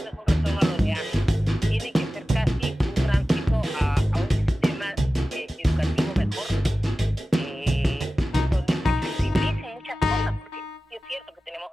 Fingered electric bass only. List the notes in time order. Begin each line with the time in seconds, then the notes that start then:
0.13 muted fingered electric bass stroke
0.28 D#2
0.80 G#2
1.14 G1
1.28 G#1
1.63 G#1
2.30 B1
2.97 C2
3.31 muted fingered electric bass stroke
3.48 B1
3.81 G1
3.97 G#1
4.31 G#1
4.98 C2
5.50 muted fingered electric bass stroke
5.65 D#2
6.17 G#2
6.50 G1
6.66 G#1
6.99 G#1
7.66 B1
8.34 C2
8.68 muted fingered electric bass stroke
8.86 B1
9.20 G1
9.35 G#1
10.03 G#1